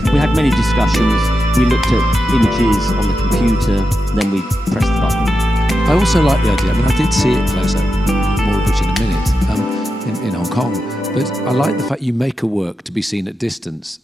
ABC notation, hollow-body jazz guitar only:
X:1
M:4/4
L:1/8
Q:1/4=101
K:Am
V:1 name="Hollow-body jazz guitar"
[A,CGB]3 [A,CGB] z4 | [A,FGd]3 [A,FGB] z4 | [A,CGB]3 [A,CGB] z4 | [G,DEd]3 [G,DEB] z4 |
[A,CDGB]8 |]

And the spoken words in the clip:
We had many discussions. We looked at images on the computer, then we pressed the button. I also like the idea. I mean, I did see it close up, more of which in a minute, um, in, in Hong Kong. But I like the fact you make a work to be seen at distance.